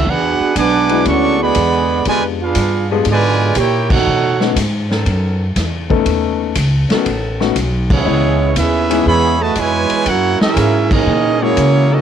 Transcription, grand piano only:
0.90 G#3 B3 D4 E4 F#4
2.06 G#3 B3 D4 F4 G4
2.92 G#3 B3 D4 F4 G4
4.41 A3 B3 C#4 D#4 F#4
5.89 A3 B3 C#4 D#4 A4
6.91 A3 B3 C#4 D#4 F#4
7.40 A3 B3 C#4 D#4 F#4
8.05 G#3 B3 C#4 E4 D#5
8.90 G#3 B3 C#4 D#4 E4
11.42 G#3 A#3 C#4 E4 F#4

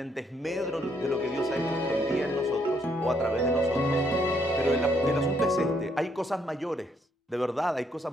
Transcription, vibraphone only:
0.46 C#5
1.01 G#4
1.20 G#5
1.38 E5
1.57 G#5
1.74 C#5
2.30 G#4
2.48 G#5
2.66 E5
2.84 G#5
3.02 C#5
3.21 B4
3.39 E5
3.57 B4
3.75 C#6
3.94 F#5
4.12 C#6
4.30 C#5
4.48 B4
4.66 E5
4.85 B4
5.03 C#6
5.22 F#5
5.39 C#6
5.58 D#5

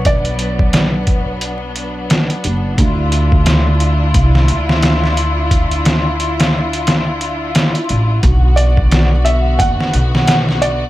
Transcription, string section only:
Already playing: F#3 B3 D4
2.79 E4 F4
8.22 D3 B3 F#4

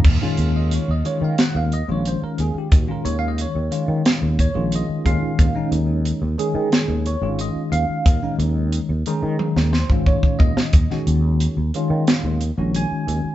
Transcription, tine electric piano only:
0.21 D#3 G#3 C#4 F4
0.56 D#5
0.75 C#5
0.91 D#5
1.04 D#3 G#3 C#4 F4 C#5
1.24 F5
1.40 F#5
1.56 F5
1.73 D#5
1.88 D#3 G#3 C#4 F4 C#5
2.08 C5
2.24 A#4
2.40 G#4
2.58 G4
2.74 F#4
2.87 D#3 G#3 C#4 F4 A#4
3.05 C#5
3.19 F5
3.28 D#5
3.42 C#5
3.71 D#3 G#3 C#4 F4
4.40 C#5
4.54 D#3 G#3 C#4 F4
4.75 D#5
5.05 D#3 G#3 C#4 F4 F5
5.55 D#3 G#3 C#4 D#4
6.38 D#3 G#3 C#4 G#4
7.07 C#5
7.21 D#3 G#3 C#4 F4
7.41 D#5
7.72 F5
8.22 D#3 G#3 C#4 D#4
9.07 D#3 G#3 C#4 D#4
9.73 C5
9.90 D#3 G#3 C#4 F4
10.07 C#5
10.39 D#5
10.90 D#3 G#3 C#4 F#4
11.74 D#3 G#3 C#4 F4
12.58 D#3 G#3 C#4 F#4
12.76 G#5

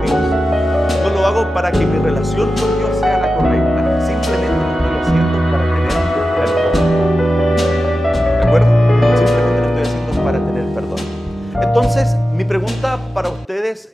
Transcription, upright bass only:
0.05 D#2
1.74 G#1
3.40 C#2
4.51 D#2
4.79 D2
5.07 E2
5.90 F2
6.73 E2
8.14 B1
8.42 A#1
10.13 D#2
11.26 G2
11.54 A#2
11.83 A#1

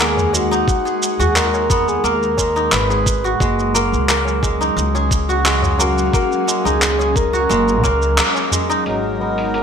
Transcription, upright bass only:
Already playing: D#2
1.20 D#2
2.04 D#2
2.72 G#1
3.40 F#1
3.92 C#2
4.77 C#2
6.65 C#2
7.50 F#1
7.84 C#2
8.86 G#1

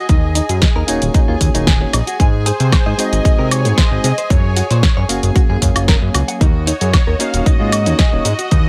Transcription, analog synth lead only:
Already playing: D#5
2.46 C5
2.98 D#5
3.51 C#5
3.77 D#5
4.30 C#5
6.67 C#5
7.20 F5
7.40 F5
7.46 D#5
8.25 D#5

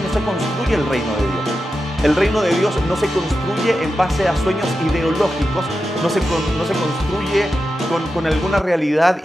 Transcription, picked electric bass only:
Already playing: D2
0.13 A2
0.39 C3
0.67 D2
1.20 C3
1.73 D2
1.98 D2
2.25 A2
2.50 C3
2.78 D2
3.30 C3
3.84 D2
4.10 D2
4.37 A2
4.63 C3
4.89 D2
5.42 C3
5.69 G#2
6.21 D2
6.48 A2
6.73 C3
7.00 D2
7.53 C3
8.05 D2
8.31 D2
8.58 A2

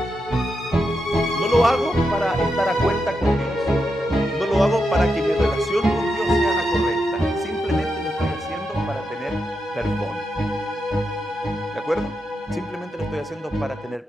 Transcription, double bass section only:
0.31 B1
0.73 E1
1.14 E1
1.53 E1
1.95 E1
2.36 E1
2.80 E1
3.23 C#2
3.67 C#2
4.10 C#2
4.53 C#2
4.96 C#2
5.38 C#2
5.82 D2
6.28 D2
6.74 D2
7.21 D#2
7.70 D#2
8.21 D#2
8.75 G#1
9.30 G#1
9.83 G#1
10.38 G#1
10.92 G#1
11.45 G#1
11.97 G#1
12.48 G#1
13.01 G#1
13.52 G#1

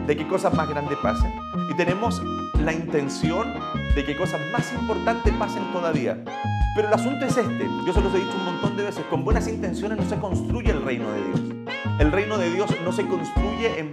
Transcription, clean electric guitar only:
0.18 F3 C4 D#4 A4
0.35 C4 D#4 A4
0.70 muted clean electric guitar stroke
0.86 F3 C4 D#4 A4
1.03 muted clean electric guitar stroke
1.37 muted clean electric guitar stroke
1.53 muted clean electric guitar stroke
1.70 muted clean electric guitar stroke
1.86 F3 C4 D#4 A4
2.21 muted clean electric guitar stroke
2.38 muted clean electric guitar stroke
2.54 D#3 F#3 C#4 F4
2.88 D#3 F#3 C#4 F4
3.06 F#3 C#4 F4
3.23 muted clean electric guitar stroke
3.40 muted clean electric guitar stroke
3.55 D#3 F#3 C#4 F4
3.74 muted clean electric guitar stroke
4.07 muted clean electric guitar stroke
4.23 muted clean electric guitar stroke
4.41 muted clean electric guitar stroke
4.57 D#3 F#3 C#4 F4
4.92 muted clean electric guitar stroke
5.09 muted clean electric guitar stroke
5.25 A#3 C#4 G#4 C5
5.58 A#3 C#4 G#4 C5
5.76 C#4 G#4 C5
5.92 muted clean electric guitar stroke
6.10 muted clean electric guitar stroke
6.26 A#3 C#4 G#4 C5
6.45 muted clean electric guitar stroke
6.78 muted clean electric guitar stroke
6.94 muted clean electric guitar stroke
7.11 muted clean electric guitar stroke
7.27 A#3 C#4 G#4 C5
7.62 muted clean electric guitar stroke
7.79 muted clean electric guitar stroke
7.95 A#3 C#4 G#4 C5
8.28 A#3 C#4 G#4 C5
8.46 C#4 G#4 C5
8.62 muted clean electric guitar stroke
8.80 muted clean electric guitar stroke
8.96 A#3 C#4 G#4 C5
9.14 muted clean electric guitar stroke
9.30 F3 C4 D#4 A4
9.49 muted clean electric guitar stroke
9.65 muted clean electric guitar stroke
9.83 muted clean electric guitar stroke
9.98 F3 C4 D#4 A4
10.32 muted clean electric guitar stroke
10.50 muted clean electric guitar stroke
10.66 A#3 C#4 G#4 C5
10.99 A#3 C#4 G#4 C5
11.17 C#4 G#4 C5
11.33 muted clean electric guitar stroke
11.51 muted clean electric guitar stroke
11.67 A#3 C#4 G#4 C5
11.85 muted clean electric guitar stroke
12.19 muted clean electric guitar stroke
12.35 muted clean electric guitar stroke
12.53 muted clean electric guitar stroke
12.69 A#3 C#4 G#4 C5
13.02 muted clean electric guitar stroke
13.20 muted clean electric guitar stroke
13.36 D#3 F#3 C#4 F4
13.70 D#3 F#3 C#4 F4

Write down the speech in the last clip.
de que cosas más grandes pasen y tenemos la intención de que cosas más importantes pasen todavía. Pero el asunto es este, yo se los he dicho un montón de veces, con buenas intenciones no se construye el reino de Dios. El reino de Dios no se construye en